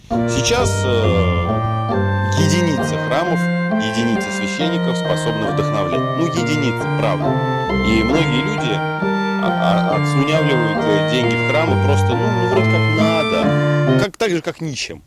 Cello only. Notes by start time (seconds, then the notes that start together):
0.14 A#2
0.59 G2
1.04 F2
1.49 A2
1.94 G2
2.39 G3
2.83 D#3
3.27 F3
3.72 A3
4.16 G3
4.61 F3
5.05 D#3
5.49 D3
5.93 C3
6.37 A#2
6.81 D3
7.25 C3
7.69 C2
8.14 D3
8.58 D#3
9.02 G3
9.46 F3
9.90 D3
10.34 D#3
10.79 D#3
11.23 A#2
11.67 G2
12.12 A#2
12.55 A2
12.99 A3
13.44 D3
13.88 C3